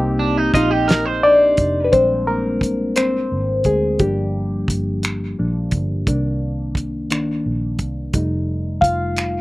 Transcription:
Already playing: fingered electric bass C2, reed electric piano A#3 C4 D#4 G4
0.19 clean electric guitar D4
0.37 clean electric guitar D#4
0.54 fingered electric bass A#1, reed electric piano D#4 D#5, clean electric guitar F4, kick, closed hi-hat
0.71 clean electric guitar G4
0.88 clean electric guitar A#4, snare, closed hi-hat
1.05 clean electric guitar C5
1.23 reed electric piano D4 D5
1.57 fingered electric bass F1, kick, closed hi-hat
1.84 reed electric piano B4
1.92 fingered electric bass A#1, reed electric piano G3 G#3 C4 D4 C5, kick, closed hi-hat
2.27 reed electric piano A#3 A#4
2.61 kick, closed hi-hat
2.96 reed electric piano C4 C5, finger snap, closed hi-hat
3.32 fingered electric bass G#1
3.64 fingered electric bass D2, reed electric piano G#3 G#4, kick, closed hi-hat
3.99 fingered electric bass G1, reed electric piano F3 G3 A#3 D4 G4, kick, closed hi-hat
4.68 fingered electric bass G1, kick, closed hi-hat
5.03 finger snap, closed hi-hat
5.38 fingered electric bass A#1, reed electric piano F3 A#3 D4
5.71 fingered electric bass G1, kick, closed hi-hat
6.07 fingered electric bass C2, reed electric piano D#3 A#3 D4, kick, closed hi-hat
6.75 kick, closed hi-hat
7.10 reed electric piano D#3 A#3 D4, finger snap, closed hi-hat
7.46 fingered electric bass A#1
7.79 fingered electric bass C2, kick, closed hi-hat
8.13 fingered electric bass F1, reed electric piano G3 A3 D#4, kick, closed hi-hat
8.81 fingered electric bass F1, reed electric piano F4 F5, kick, closed hi-hat
9.17 finger snap, closed hi-hat

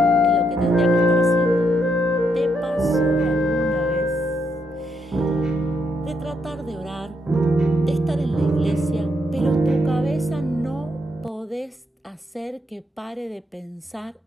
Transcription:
Already playing: grand piano A#1 G3 C4 D4 A#4, clarinet F5
0.57 grand piano A#1 F3
0.64 grand piano C4 D4
0.71 grand piano A#4, clarinet C5
1.45 clarinet A#4
1.82 clarinet C5
2.18 clarinet A#4
2.55 clarinet D5
2.77 grand piano C2
2.81 grand piano D#3 C4
2.88 grand piano D#4 A4
2.94 clarinet C5
5.12 grand piano C2 D#3
5.16 grand piano C4 G4
5.20 grand piano A#4
7.26 grand piano D#2 F3
7.31 grand piano A#3 G4
7.35 grand piano A#4
8.33 grand piano F2 D#3 D4
8.39 grand piano G4 A4
9.38 grand piano G#1 D#3
9.43 grand piano C4 F4
9.47 grand piano A#4

